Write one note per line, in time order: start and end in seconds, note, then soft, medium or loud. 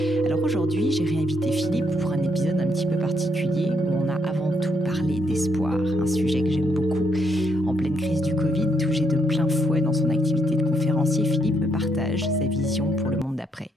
0.00 0.07 G#2 medium
0.00 0.06 D#4 medium
0.00 0.09 F4 soft
0.00 0.09 B4 loud
0.06 0.18 G#2 medium
0.06 0.14 D#4 medium
0.06 0.16 F4 medium
0.06 0.16 B4 medium
0.14 0.22 D#4 medium
0.14 0.23 F4 soft
0.14 0.24 B4 medium
0.18 0.27 G#2 medium
0.18 0.30 D#4 medium
0.23 0.31 F4 medium
0.23 0.30 B4 medium
0.27 0.38 G#2 medium
0.27 0.38 D#4 medium
0.27 0.38 F4 soft
0.34 0.49 G#2 medium
0.34 0.46 D#4 medium
0.34 0.45 F4 soft
0.34 0.54 A#4 loud
0.45 0.59 G#2 medium
0.45 0.54 D#4 medium
0.45 0.52 F4 medium
0.52 0.62 D#4 medium
0.52 0.61 F4 medium
0.52 0.75 F#4 medium
0.59 0.68 G#2 medium
0.59 0.69 D#4 medium
0.59 0.69 F4 soft
0.68 0.78 G#2 medium
0.68 0.77 D#4 medium
0.68 0.77 F4 medium
0.77 0.88 G#2 medium
0.77 0.85 D#4 medium
0.77 0.85 F4 soft
0.77 1.39 G#4 loud
0.85 0.98 G#2 medium
0.85 0.92 D#4 medium
0.85 0.93 F4 soft
0.92 1.00 D#4 soft
0.92 1.00 F4 medium
0.98 1.08 G#2 medium
0.98 1.07 D#4 medium
0.98 1.07 F4 medium
1.07 1.18 G#2 medium
1.07 1.16 D#4 medium
1.07 1.15 F4 soft
1.15 1.28 G#2 medium
1.15 1.25 D#4 medium
1.15 1.23 F4 medium
1.23 1.32 D#4 soft
1.23 1.30 F4 soft
1.28 1.38 G#2 medium
1.28 1.38 F4 soft
1.32 1.40 D#4 medium
1.38 1.49 G#2 medium
1.38 1.49 D#4 medium
1.38 1.44 F4 soft
1.42 1.52 F4 medium
1.42 1.49 C#5 loud
1.49 1.59 G#2 medium
1.49 1.59 D#4 medium
1.49 1.59 F4 medium
1.49 1.57 C#5 medium
1.57 1.64 C#5 medium
1.62 1.73 D#3 medium
1.62 1.72 F#3 medium
1.62 1.69 F4 medium
1.62 1.72 C#5 medium
1.69 1.82 D#3 medium
1.69 1.80 F#3 medium
1.69 1.78 F4 soft
1.69 1.80 C#5 medium
1.78 1.89 F#3 medium
1.78 1.86 F4 medium
1.78 1.88 C#5 medium
1.82 1.92 D#3 medium
1.82 1.94 F4 soft
1.88 2.00 D#3 medium
1.88 1.98 F#3 soft
1.88 1.96 C#5 medium
1.94 2.02 F4 medium
1.94 2.03 C#5 medium
1.98 2.11 D#3 medium
1.98 2.07 F#3 medium
2.02 2.10 F4 medium
2.02 2.10 C#5 medium
2.07 2.20 D#3 medium
2.07 2.16 F#3 soft
2.07 2.18 F4 medium
2.07 2.18 C#5 medium
2.16 2.24 F#3 medium
2.16 2.26 F4 soft
2.16 2.25 C#5 medium
2.20 2.29 D#3 medium
2.20 2.33 F#3 medium
2.25 2.39 D#3 medium
2.25 2.34 F4 medium
2.25 2.33 C#5 medium
2.33 2.41 F#3 medium
2.33 2.42 F4 soft
2.33 2.40 C#5 medium
2.39 2.50 D#3 medium
2.39 2.48 F#3 medium
2.39 2.50 F4 medium
2.39 2.47 C#5 medium
2.47 2.60 D#3 medium
2.47 2.56 F#3 medium
2.47 2.58 F4 soft
2.47 2.54 C#5 medium
2.54 2.65 F#3 soft
2.54 2.67 F4 medium
2.54 2.61 C#5 medium
2.60 2.69 D#3 medium
2.60 2.70 C#5 medium
2.65 2.74 F#3 medium
2.65 2.75 F4 medium
2.69 2.79 D#3 medium
2.69 2.77 C#5 medium
2.74 2.83 F#3 medium
2.74 2.83 F4 medium
2.74 2.85 C#5 medium
2.79 2.88 D#3 medium
2.79 2.91 F#3 medium
2.79 2.91 F4 soft
2.85 2.97 D#3 medium
2.85 2.92 C#5 medium
2.91 2.99 F#3 medium
2.91 2.98 F4 medium
2.91 3.00 C#5 medium
2.97 3.06 D#3 medium
2.97 3.08 F#3 medium
2.97 3.06 F4 medium
2.97 3.07 C#5 medium
3.06 3.16 D#3 medium
3.06 3.15 F#3 soft
3.06 3.15 F4 medium
3.06 3.14 C#5 medium
3.14 3.25 D#3 medium
3.14 3.23 F#3 medium
3.14 3.22 F4 soft
3.14 3.21 C#5 medium
3.21 3.32 F#3 soft
3.21 3.30 F4 medium
3.21 3.28 C#5 medium
3.25 3.34 D#3 medium
3.25 3.35 C#5 medium
3.30 3.40 F#3 medium
3.30 3.39 F4 medium
3.34 3.42 D#3 medium
3.34 3.42 C#5 medium
3.39 3.51 D#3 medium
3.39 3.49 F#3 medium
3.39 3.46 F4 medium
3.39 3.49 C#5 medium
3.46 3.58 F#3 medium
3.46 3.56 F4 medium
3.46 3.57 C#5 medium
3.51 3.60 D#3 medium
3.56 3.66 F#3 medium
3.56 3.64 F4 medium
3.56 3.64 C#5 medium
3.60 3.69 D#3 medium
3.60 3.72 F4 medium
3.60 3.72 C#5 medium
3.66 3.79 D#3 medium
3.66 3.74 F#3 medium
3.72 3.84 F#3 soft
3.72 3.80 F4 medium
3.72 3.78 C#5 medium
3.78 3.87 D#3 medium
3.78 3.88 F4 medium
3.78 3.85 C#5 medium
3.84 3.95 D#3 medium
3.84 3.92 F#3 medium
3.84 3.93 C#5 medium
3.88 4.01 F#3 medium
3.88 3.97 F4 medium
3.93 4.04 D#3 medium
3.93 4.00 C#5 medium
3.97 4.05 F4 soft
3.97 4.07 C#5 medium
4.01 4.13 D#3 medium
4.01 4.11 F#3 medium
4.01 4.13 F4 medium
4.07 4.18 F#3 soft
4.07 4.15 C#5 medium
4.13 4.23 D#3 medium
4.13 4.20 F4 soft
4.13 4.23 C#5 medium
4.18 4.28 F#3 medium
4.18 4.27 F4 medium
4.23 4.32 D#3 medium
4.23 4.30 C#5 medium
4.27 4.37 F#3 soft
4.27 4.35 F4 soft
4.27 4.38 C#5 medium
4.32 4.41 D#3 medium
4.32 4.43 F4 medium
4.37 4.45 F#3 medium
4.37 4.45 C#5 medium
4.41 4.50 D#3 medium
4.41 4.51 F4 medium
4.45 4.54 F#3 medium
4.45 4.52 C#5 medium
4.50 4.61 D#3 medium
4.50 4.61 F#3 medium
4.50 4.60 F4 medium
4.50 4.60 C#5 medium
4.60 4.70 D#3 medium
4.60 4.70 F#3 soft
4.60 4.68 F4 soft
4.60 4.67 C#5 medium
4.67 4.81 D#3 medium
4.67 4.80 F#3 medium
4.67 4.76 F4 medium
4.67 4.74 C#5 medium
4.74 4.83 F4 medium
4.74 4.81 C#5 medium
4.80 4.89 D#3 medium
4.80 4.89 F#3 medium
4.80 4.88 F4 medium
4.80 4.89 C#5 medium
4.92 5.02 F#2 medium
4.92 5.01 F#3 medium
4.92 5.00 D#4 medium
5.00 5.12 F#2 medium
5.00 5.10 F#3 soft
5.00 5.08 D#4 medium
5.08 5.22 F#2 medium
5.08 5.18 F#3 soft
5.08 5.15 D#4 medium
5.15 5.26 F#3 soft
5.15 5.24 D#4 soft
5.22 5.33 F#2 medium
5.22 5.32 D#4 medium
5.26 5.35 F#3 medium
5.31 5.43 F#2 medium
5.31 5.39 D#4 medium
5.31 5.71 A4 medium
5.35 5.43 F#3 soft
5.39 5.54 F#2 medium
5.39 5.52 F#3 medium
5.39 5.48 D#4 medium
5.48 5.60 F#3 soft
5.48 5.55 D#4 soft
5.54 5.63 F#2 medium
5.54 5.63 D#4 medium
5.60 5.72 F#2 medium
5.60 5.69 F#3 soft
5.60 5.72 D#4 medium
5.69 5.83 F#2 medium
5.69 5.77 F#3 soft
5.69 5.80 D#4 medium
5.69 5.93 B4 loud
5.77 5.85 F#3 soft
5.77 5.88 D#4 soft
5.83 5.93 F#2 medium
5.83 5.95 F#3 soft
5.88 5.96 D#4 medium
5.92 6.03 F#2 medium
5.92 6.04 F#3 medium
5.92 6.04 D#4 soft
5.92 6.13 G#4 medium
6.03 6.14 F#2 medium
6.03 6.13 F#3 soft
6.03 6.11 D#4 medium
6.11 6.24 F#2 medium
6.11 6.22 F#3 medium
6.11 6.18 D#4 medium
6.11 6.20 A4 medium
6.18 6.29 F#3 soft
6.18 6.27 D#4 medium
6.18 6.27 A4 medium
6.24 6.34 F#2 medium
6.24 6.34 D#4 soft
6.24 6.34 A4 medium
6.29 6.38 F#3 medium
6.34 6.44 F#2 medium
6.34 6.42 D#4 medium
6.34 6.40 A4 medium
6.38 6.47 F#3 soft
6.38 6.51 D#4 soft
6.38 6.48 A4 medium
6.44 6.53 F#2 medium
6.44 6.57 F#3 medium
6.48 6.58 D#4 medium
6.48 6.55 A4 medium
6.53 6.64 F#2 medium
6.53 6.66 F#3 soft
6.53 6.63 A4 medium
6.58 6.66 D#4 medium
6.63 6.74 F#2 medium
6.63 6.74 F#3 soft
6.63 6.74 D#4 medium
6.63 6.70 A4 medium
6.70 6.83 F#2 medium
6.70 6.82 F#3 soft
6.70 6.78 A4 medium
6.74 6.82 D#4 medium
6.74 6.84 A4 medium
6.82 6.95 F#2 medium
6.82 6.91 F#3 medium
6.82 6.90 D#4 medium
6.82 6.92 A4 medium
6.90 7.00 F#3 soft
6.90 6.97 D#4 medium
6.95 7.05 F#2 medium
6.95 7.05 D#4 medium
6.95 7.36 G#4 medium
7.00 7.08 F#3 medium
7.05 7.15 F#2 medium
7.05 7.17 F#3 soft
7.05 7.14 D#4 medium
7.14 7.25 F#2 medium
7.14 7.26 F#3 medium
7.14 7.23 D#4 medium
7.23 7.34 F#2 medium
7.23 7.33 F#3 soft
7.23 7.31 D#4 medium
7.31 7.44 F#2 medium
7.31 7.42 F#3 medium
7.31 7.38 D#4 medium
7.37 7.47 D#4 soft
7.37 7.99 F#4 medium
7.42 7.54 F#2 medium
7.42 7.51 F#3 soft
7.47 7.56 D#4 medium
7.51 7.64 F#2 medium
7.51 7.59 F#3 medium
7.56 7.68 F#3 soft
7.56 7.63 D#4 soft
7.63 7.75 F#2 medium
7.63 7.71 D#4 medium
7.68 7.76 F#3 soft
7.68 7.79 D#4 medium
7.75 7.84 F#2 medium
7.75 7.84 F#3 soft
7.79 7.87 D#4 medium
7.84 7.96 F#2 medium
7.84 7.93 F#3 soft
7.84 7.94 D#4 medium
7.93 8.07 F#2 medium
7.93 8.02 F#3 soft
7.93 8.02 D#4 medium
8.02 8.10 F#3 medium
8.02 8.09 D#4 medium
8.02 8.09 C#5 medium
8.07 8.18 F#2 medium
8.07 8.19 F#3 soft
8.07 8.18 D#4 medium
8.07 8.16 C#5 medium
8.16 8.23 C#5 medium
8.23 8.33 C#3 medium
8.23 8.33 E3 medium
8.23 8.31 D#4 medium
8.23 8.30 C#5 medium
8.30 8.44 C#3 medium
8.30 8.42 E3 medium
8.30 8.40 D#4 soft
8.30 8.37 C#5 medium
8.37 8.47 D#4 medium
8.37 8.44 C#5 medium
8.42 8.53 C#3 medium
8.42 8.50 E3 medium
8.42 8.52 C#5 medium
8.47 8.58 E3 soft
8.47 8.55 D#4 soft
8.52 8.62 C#3 medium
8.52 8.63 D#4 medium
8.52 8.59 C#5 medium
8.58 8.68 E3 medium
8.58 8.65 C#5 medium
8.62 8.73 C#3 medium
8.62 8.71 D#4 medium
8.62 8.73 C#5 medium
8.68 8.77 E3 soft
8.68 8.80 D#4 medium
8.73 8.82 C#3 medium
8.73 8.80 C#5 medium
8.77 8.86 E3 medium
8.77 8.87 D#4 soft
8.77 8.88 C#5 medium
8.82 8.91 C#3 medium
8.86 8.95 E3 soft
8.86 8.97 D#4 medium
8.86 8.95 C#5 medium
8.91 9.01 C#3 medium
8.91 9.03 C#5 medium
8.95 9.05 E3 medium
8.95 9.03 D#4 medium
9.01 9.10 C#3 medium
9.01 9.11 D#4 medium
9.01 9.09 C#5 medium
9.05 9.15 E3 soft
9.05 9.16 C#5 medium
9.10 9.19 C#3 medium
9.10 9.19 D#4 medium
9.15 9.23 E3 medium
9.15 9.27 D#4 medium
9.15 9.24 C#5 medium
9.19 9.29 C#3 medium
9.23 9.32 E3 soft
9.23 9.37 D#4 soft
9.23 9.30 C#5 medium
9.29 9.40 C#3 medium
9.29 9.41 E3 medium
9.29 9.37 C#5 medium
9.37 9.47 C#3 medium
9.37 9.49 E3 medium
9.37 9.44 D#4 medium
9.37 9.44 C#5 medium
9.44 9.56 C#3 medium
9.44 9.52 D#4 medium
9.44 9.51 C#5 medium
9.49 9.58 E3 medium
9.49 9.59 D#4 medium
9.49 9.58 C#5 medium
9.56 9.66 C#3 medium
9.56 9.67 E3 soft
9.56 9.69 D#4 medium
9.56 9.66 C#5 medium
9.66 9.75 C#3 medium
9.66 9.77 E3 medium
9.66 9.77 D#4 medium
9.66 9.73 C#5 medium
9.73 9.85 C#3 medium
9.73 9.86 E3 soft
9.73 9.85 D#4 soft
9.73 9.81 C#5 medium
9.81 9.88 C#5 medium
9.85 9.95 C#3 medium
9.85 9.96 E3 medium
9.85 9.93 D#4 medium
9.85 9.95 C#5 medium
9.93 10.05 C#3 medium
9.93 10.05 E3 soft
9.93 10.01 D#4 medium
9.93 10.02 C#5 medium
10.01 10.08 D#4 medium
10.01 10.09 C#5 medium
10.05 10.14 C#3 medium
10.05 10.16 E3 medium
10.05 10.17 D#4 medium
10.05 10.16 C#5 medium
10.14 10.24 C#3 medium
10.14 10.25 E3 soft
10.14 10.26 D#4 medium
10.14 10.23 C#5 medium
10.23 10.35 C#3 medium
10.23 10.34 E3 medium
10.23 10.34 D#4 medium
10.23 10.30 C#5 medium
10.30 10.42 D#4 medium
10.30 10.38 C#5 medium
10.34 10.44 C#3 medium
10.34 10.43 E3 soft
10.34 10.44 C#5 medium
10.42 10.54 C#3 medium
10.42 10.52 E3 medium
10.42 10.49 D#4 soft
10.42 10.52 C#5 medium
10.49 10.62 E3 soft
10.49 10.58 D#4 medium
10.49 10.58 C#5 medium
10.54 10.64 C#3 medium
10.54 10.66 D#4 medium
10.58 10.70 E3 medium
10.58 10.66 C#5 medium
10.64 10.73 C#3 medium
10.64 10.73 D#4 medium
10.64 10.73 C#5 medium
10.70 10.81 C#3 medium
10.70 10.80 E3 medium
10.70 10.82 D#4 medium
10.70 10.80 C#5 medium
10.80 10.91 C#3 medium
10.80 10.89 E3 medium
10.80 10.91 D#4 medium
10.80 10.86 C#5 medium
10.86 10.98 E3 soft
10.86 10.93 C#5 medium
10.91 11.00 C#3 medium
10.91 10.98 D#4 medium
10.91 11.01 C#5 medium
10.98 11.11 C#3 medium
10.98 11.07 E3 medium
10.98 11.06 D#4 medium
10.98 11.08 C#5 medium
11.06 11.16 E3 soft
11.06 11.14 D#4 soft
11.06 11.16 C#5 medium
11.11 11.21 C#3 medium
11.11 11.22 D#4 medium
11.16 11.25 E3 medium
11.16 11.23 C#5 medium
11.21 11.31 C#3 medium
11.21 11.34 E3 soft
11.21 11.31 D#4 soft
11.21 11.30 C#5 medium
11.30 11.38 C#3 medium
11.30 11.38 D#4 medium
11.30 11.38 C#5 medium
11.34 11.38 E3 medium
11.41 11.51 F#2 medium
11.41 11.49 G#3 medium
11.41 11.48 E4 medium
11.48 11.62 F#2 medium
11.48 11.58 G#3 medium
11.48 11.56 E4 medium
11.56 11.66 G#3 medium
11.56 11.65 E4 medium
11.62 11.71 F#2 medium
11.62 11.72 E4 soft
11.66 11.74 G#3 soft
11.71 11.82 F#2 medium
11.71 11.83 G#3 medium
11.71 11.80 E4 medium
11.80 11.93 F#2 medium
11.80 11.92 G#3 soft
11.80 11.88 E4 soft
11.80 12.21 B4 medium
11.88 11.96 E4 medium
11.92 12.04 F#2 medium
11.92 12.01 G#3 medium
11.96 12.04 E4 soft
12.01 12.14 F#2 medium
12.01 12.09 G#3 soft
12.01 12.11 E4 medium
12.09 12.18 G#3 soft
12.09 12.19 E4 soft
12.14 12.25 F#2 medium
12.14 12.26 G#3 soft
12.19 12.27 E4 medium
12.19 12.62 D#5 loud
12.25 12.36 F#2 medium
12.25 12.34 G#3 medium
12.25 12.34 E4 soft
12.34 12.47 F#2 medium
12.34 12.42 G#3 soft
12.34 12.41 E4 medium
12.41 12.51 G#3 medium
12.41 12.49 E4 soft
12.47 12.56 F#2 medium
12.47 12.57 E4 soft
12.51 12.60 G#3 soft
12.56 12.68 F#2 medium
12.56 12.68 G#3 medium
12.56 12.65 E4 soft
12.64 12.73 E4 medium
12.64 12.71 C#5 medium
12.68 12.80 F#2 medium
12.68 12.77 G#3 soft
12.68 12.78 C#5 medium
12.73 12.85 G#3 medium
12.73 12.81 E4 soft
12.78 12.92 F#2 medium
12.78 12.89 E4 medium
12.78 12.86 C#5 medium
12.85 12.94 G#3 soft
12.85 12.92 C#5 medium
12.89 13.00 F#2 medium
12.89 13.00 E4 medium
12.89 13.00 C#5 medium
12.94 13.00 G#3 medium
13.00 13.08 C#5 medium
13.05 13.15 D#3 medium
13.05 13.13 G#3 medium
13.05 13.12 F4 medium
13.05 13.15 C#5 medium
13.12 13.22 D#3 medium
13.12 13.22 G#3 soft
13.12 13.22 F4 soft
13.12 13.22 C#5 medium